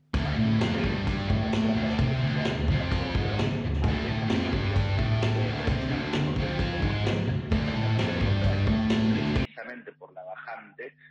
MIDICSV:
0, 0, Header, 1, 4, 480
1, 0, Start_track
1, 0, Tempo, 460829
1, 146, Time_signature, 4, 2, 24, 8
1, 9846, End_track
2, 0, Start_track
2, 0, Title_t, "Distorted electric guitar"
2, 0, Program_c, 0, 30
2, 145, Note_on_c, 0, 38, 95
2, 166, Note_on_c, 0, 50, 103
2, 379, Note_off_c, 0, 38, 0
2, 389, Note_off_c, 0, 50, 0
2, 393, Note_on_c, 0, 45, 84
2, 393, Note_on_c, 0, 57, 90
2, 617, Note_off_c, 0, 45, 0
2, 622, Note_on_c, 0, 41, 87
2, 623, Note_off_c, 0, 57, 0
2, 633, Note_on_c, 0, 53, 112
2, 857, Note_off_c, 0, 41, 0
2, 863, Note_off_c, 0, 53, 0
2, 875, Note_on_c, 0, 43, 99
2, 881, Note_on_c, 0, 55, 100
2, 1353, Note_off_c, 0, 43, 0
2, 1353, Note_on_c, 0, 45, 92
2, 1368, Note_off_c, 0, 55, 0
2, 1368, Note_on_c, 0, 57, 99
2, 1817, Note_off_c, 0, 45, 0
2, 1821, Note_on_c, 0, 38, 98
2, 1832, Note_off_c, 0, 57, 0
2, 1836, Note_on_c, 0, 50, 101
2, 2058, Note_off_c, 0, 38, 0
2, 2066, Note_off_c, 0, 50, 0
2, 2075, Note_on_c, 0, 48, 96
2, 2085, Note_on_c, 0, 60, 93
2, 2305, Note_off_c, 0, 48, 0
2, 2310, Note_off_c, 0, 60, 0
2, 2314, Note_on_c, 0, 38, 93
2, 2326, Note_on_c, 0, 50, 93
2, 2545, Note_off_c, 0, 38, 0
2, 2551, Note_off_c, 0, 50, 0
2, 2573, Note_on_c, 0, 38, 81
2, 2754, Note_off_c, 0, 38, 0
2, 2809, Note_on_c, 0, 41, 90
2, 2819, Note_on_c, 0, 53, 104
2, 3273, Note_off_c, 0, 41, 0
2, 3278, Note_off_c, 0, 53, 0
2, 3294, Note_on_c, 0, 44, 98
2, 3307, Note_on_c, 0, 56, 92
2, 3516, Note_off_c, 0, 44, 0
2, 3522, Note_off_c, 0, 56, 0
2, 3803, Note_on_c, 0, 38, 76
2, 3969, Note_off_c, 0, 38, 0
2, 4032, Note_on_c, 0, 38, 96
2, 4047, Note_on_c, 0, 50, 118
2, 4244, Note_off_c, 0, 38, 0
2, 4250, Note_on_c, 0, 45, 101
2, 4252, Note_off_c, 0, 50, 0
2, 4263, Note_on_c, 0, 57, 103
2, 4462, Note_off_c, 0, 45, 0
2, 4467, Note_on_c, 0, 41, 91
2, 4476, Note_off_c, 0, 57, 0
2, 4480, Note_on_c, 0, 53, 106
2, 4722, Note_off_c, 0, 41, 0
2, 4722, Note_on_c, 0, 43, 84
2, 4734, Note_off_c, 0, 53, 0
2, 4734, Note_on_c, 0, 55, 110
2, 5183, Note_off_c, 0, 43, 0
2, 5186, Note_off_c, 0, 55, 0
2, 5187, Note_on_c, 0, 45, 90
2, 5190, Note_on_c, 0, 57, 102
2, 5662, Note_off_c, 0, 45, 0
2, 5663, Note_off_c, 0, 57, 0
2, 5673, Note_on_c, 0, 38, 92
2, 5687, Note_on_c, 0, 50, 99
2, 5905, Note_off_c, 0, 38, 0
2, 5912, Note_off_c, 0, 50, 0
2, 5920, Note_on_c, 0, 48, 104
2, 5933, Note_on_c, 0, 60, 107
2, 6135, Note_off_c, 0, 48, 0
2, 6140, Note_on_c, 0, 38, 88
2, 6154, Note_off_c, 0, 60, 0
2, 6158, Note_on_c, 0, 50, 92
2, 6378, Note_off_c, 0, 38, 0
2, 6387, Note_off_c, 0, 50, 0
2, 6416, Note_on_c, 0, 38, 72
2, 6595, Note_off_c, 0, 38, 0
2, 6645, Note_on_c, 0, 41, 84
2, 6662, Note_on_c, 0, 53, 101
2, 7088, Note_off_c, 0, 41, 0
2, 7092, Note_on_c, 0, 44, 95
2, 7100, Note_off_c, 0, 53, 0
2, 7104, Note_on_c, 0, 56, 116
2, 7334, Note_off_c, 0, 44, 0
2, 7340, Note_off_c, 0, 56, 0
2, 7585, Note_on_c, 0, 38, 72
2, 7779, Note_off_c, 0, 38, 0
2, 7823, Note_on_c, 0, 38, 97
2, 7831, Note_on_c, 0, 50, 107
2, 8058, Note_off_c, 0, 38, 0
2, 8063, Note_off_c, 0, 50, 0
2, 8069, Note_on_c, 0, 45, 90
2, 8084, Note_on_c, 0, 57, 95
2, 8301, Note_off_c, 0, 45, 0
2, 8309, Note_off_c, 0, 57, 0
2, 8310, Note_on_c, 0, 41, 95
2, 8317, Note_on_c, 0, 53, 108
2, 8541, Note_off_c, 0, 41, 0
2, 8545, Note_off_c, 0, 53, 0
2, 8550, Note_on_c, 0, 43, 97
2, 8563, Note_on_c, 0, 55, 109
2, 9032, Note_off_c, 0, 43, 0
2, 9032, Note_on_c, 0, 45, 92
2, 9044, Note_off_c, 0, 55, 0
2, 9044, Note_on_c, 0, 57, 98
2, 9501, Note_off_c, 0, 45, 0
2, 9507, Note_off_c, 0, 57, 0
2, 9519, Note_on_c, 0, 38, 100
2, 9532, Note_on_c, 0, 50, 98
2, 9744, Note_off_c, 0, 38, 0
2, 9750, Note_off_c, 0, 50, 0
2, 9757, Note_on_c, 0, 60, 96
2, 9762, Note_on_c, 0, 48, 96
2, 9846, Note_off_c, 0, 48, 0
2, 9846, Note_off_c, 0, 60, 0
2, 9846, End_track
3, 0, Start_track
3, 0, Title_t, "Muted distorted electric guitar strokes"
3, 3552, Note_on_c, 9, 29, 63
3, 3657, Note_off_c, 9, 29, 0
3, 7358, Note_on_c, 9, 29, 64
3, 7462, Note_off_c, 9, 29, 0
3, 9846, End_track
4, 0, Start_track
4, 0, Title_t, "Drums"
4, 145, Note_on_c, 9, 49, 65
4, 146, Note_on_c, 9, 36, 111
4, 249, Note_off_c, 9, 49, 0
4, 250, Note_off_c, 9, 36, 0
4, 634, Note_on_c, 9, 49, 65
4, 637, Note_on_c, 9, 38, 118
4, 738, Note_off_c, 9, 49, 0
4, 742, Note_off_c, 9, 38, 0
4, 872, Note_on_c, 9, 36, 78
4, 977, Note_off_c, 9, 36, 0
4, 1115, Note_on_c, 9, 36, 82
4, 1117, Note_on_c, 9, 49, 60
4, 1219, Note_off_c, 9, 36, 0
4, 1221, Note_off_c, 9, 49, 0
4, 1354, Note_on_c, 9, 36, 93
4, 1458, Note_off_c, 9, 36, 0
4, 1590, Note_on_c, 9, 49, 66
4, 1594, Note_on_c, 9, 38, 108
4, 1695, Note_off_c, 9, 49, 0
4, 1698, Note_off_c, 9, 38, 0
4, 1964, Note_on_c, 9, 38, 39
4, 2068, Note_off_c, 9, 38, 0
4, 2071, Note_on_c, 9, 36, 104
4, 2073, Note_on_c, 9, 49, 60
4, 2175, Note_off_c, 9, 36, 0
4, 2177, Note_off_c, 9, 49, 0
4, 2550, Note_on_c, 9, 49, 65
4, 2553, Note_on_c, 9, 38, 109
4, 2654, Note_off_c, 9, 49, 0
4, 2657, Note_off_c, 9, 38, 0
4, 2793, Note_on_c, 9, 36, 75
4, 2897, Note_off_c, 9, 36, 0
4, 3036, Note_on_c, 9, 36, 84
4, 3042, Note_on_c, 9, 49, 60
4, 3141, Note_off_c, 9, 36, 0
4, 3146, Note_off_c, 9, 49, 0
4, 3279, Note_on_c, 9, 36, 92
4, 3384, Note_off_c, 9, 36, 0
4, 3528, Note_on_c, 9, 49, 55
4, 3532, Note_on_c, 9, 38, 121
4, 3633, Note_off_c, 9, 49, 0
4, 3636, Note_off_c, 9, 38, 0
4, 3886, Note_on_c, 9, 38, 38
4, 3990, Note_off_c, 9, 38, 0
4, 3996, Note_on_c, 9, 49, 59
4, 3997, Note_on_c, 9, 36, 111
4, 4100, Note_off_c, 9, 49, 0
4, 4101, Note_off_c, 9, 36, 0
4, 4473, Note_on_c, 9, 49, 61
4, 4476, Note_on_c, 9, 38, 108
4, 4578, Note_off_c, 9, 49, 0
4, 4581, Note_off_c, 9, 38, 0
4, 4716, Note_on_c, 9, 36, 82
4, 4821, Note_off_c, 9, 36, 0
4, 4956, Note_on_c, 9, 36, 86
4, 4960, Note_on_c, 9, 49, 63
4, 5060, Note_off_c, 9, 36, 0
4, 5064, Note_off_c, 9, 49, 0
4, 5195, Note_on_c, 9, 36, 87
4, 5299, Note_off_c, 9, 36, 0
4, 5439, Note_on_c, 9, 49, 64
4, 5442, Note_on_c, 9, 38, 123
4, 5543, Note_off_c, 9, 49, 0
4, 5546, Note_off_c, 9, 38, 0
4, 5799, Note_on_c, 9, 38, 38
4, 5903, Note_off_c, 9, 38, 0
4, 5907, Note_on_c, 9, 49, 61
4, 5908, Note_on_c, 9, 36, 117
4, 6011, Note_off_c, 9, 49, 0
4, 6012, Note_off_c, 9, 36, 0
4, 6039, Note_on_c, 9, 38, 37
4, 6143, Note_off_c, 9, 38, 0
4, 6384, Note_on_c, 9, 49, 61
4, 6387, Note_on_c, 9, 38, 112
4, 6488, Note_off_c, 9, 49, 0
4, 6491, Note_off_c, 9, 38, 0
4, 6627, Note_on_c, 9, 36, 77
4, 6731, Note_off_c, 9, 36, 0
4, 6866, Note_on_c, 9, 36, 82
4, 6873, Note_on_c, 9, 49, 57
4, 6970, Note_off_c, 9, 36, 0
4, 6977, Note_off_c, 9, 49, 0
4, 7107, Note_on_c, 9, 36, 82
4, 7212, Note_off_c, 9, 36, 0
4, 7356, Note_on_c, 9, 49, 58
4, 7359, Note_on_c, 9, 38, 114
4, 7460, Note_off_c, 9, 49, 0
4, 7463, Note_off_c, 9, 38, 0
4, 7830, Note_on_c, 9, 49, 59
4, 7831, Note_on_c, 9, 36, 118
4, 7934, Note_off_c, 9, 49, 0
4, 7935, Note_off_c, 9, 36, 0
4, 7959, Note_on_c, 9, 38, 35
4, 8063, Note_off_c, 9, 38, 0
4, 8319, Note_on_c, 9, 49, 62
4, 8322, Note_on_c, 9, 38, 104
4, 8423, Note_off_c, 9, 49, 0
4, 8426, Note_off_c, 9, 38, 0
4, 8551, Note_on_c, 9, 36, 87
4, 8655, Note_off_c, 9, 36, 0
4, 8791, Note_on_c, 9, 36, 80
4, 8796, Note_on_c, 9, 49, 58
4, 8895, Note_off_c, 9, 36, 0
4, 8900, Note_off_c, 9, 49, 0
4, 9031, Note_on_c, 9, 36, 90
4, 9135, Note_off_c, 9, 36, 0
4, 9268, Note_on_c, 9, 49, 68
4, 9271, Note_on_c, 9, 38, 118
4, 9372, Note_off_c, 9, 49, 0
4, 9375, Note_off_c, 9, 38, 0
4, 9627, Note_on_c, 9, 38, 37
4, 9731, Note_off_c, 9, 38, 0
4, 9741, Note_on_c, 9, 49, 67
4, 9747, Note_on_c, 9, 36, 104
4, 9845, Note_off_c, 9, 49, 0
4, 9846, Note_off_c, 9, 36, 0
4, 9846, End_track
0, 0, End_of_file